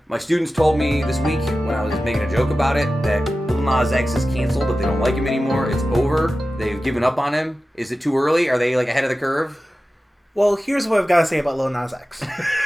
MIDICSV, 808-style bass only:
0, 0, Header, 1, 2, 480
1, 0, Start_track
1, 0, Key_signature, -1, "minor"
1, 0, Tempo, 447761
1, 617, Time_signature, 4, 2, 24, 8
1, 10749, End_track
2, 0, Start_track
2, 0, Title_t, "808-style bass"
2, 0, Program_c, 0, 38
2, 617, Note_on_c, 0, 38, 117
2, 963, Note_off_c, 0, 38, 0
2, 977, Note_on_c, 0, 38, 102
2, 2254, Note_off_c, 0, 38, 0
2, 2297, Note_on_c, 0, 38, 107
2, 2528, Note_off_c, 0, 38, 0
2, 2537, Note_on_c, 0, 38, 114
2, 3017, Note_on_c, 0, 45, 101
2, 3033, Note_off_c, 0, 38, 0
2, 3245, Note_off_c, 0, 45, 0
2, 3257, Note_on_c, 0, 38, 104
2, 3487, Note_off_c, 0, 38, 0
2, 3738, Note_on_c, 0, 38, 109
2, 4429, Note_off_c, 0, 38, 0
2, 4457, Note_on_c, 0, 36, 117
2, 4803, Note_off_c, 0, 36, 0
2, 4817, Note_on_c, 0, 36, 100
2, 5624, Note_off_c, 0, 36, 0
2, 6138, Note_on_c, 0, 36, 108
2, 6368, Note_off_c, 0, 36, 0
2, 6377, Note_on_c, 0, 36, 114
2, 6723, Note_off_c, 0, 36, 0
2, 6737, Note_on_c, 0, 36, 99
2, 7083, Note_off_c, 0, 36, 0
2, 7097, Note_on_c, 0, 36, 110
2, 7457, Note_on_c, 0, 43, 101
2, 7473, Note_off_c, 0, 36, 0
2, 7571, Note_off_c, 0, 43, 0
2, 7578, Note_on_c, 0, 48, 108
2, 7808, Note_off_c, 0, 48, 0
2, 10749, End_track
0, 0, End_of_file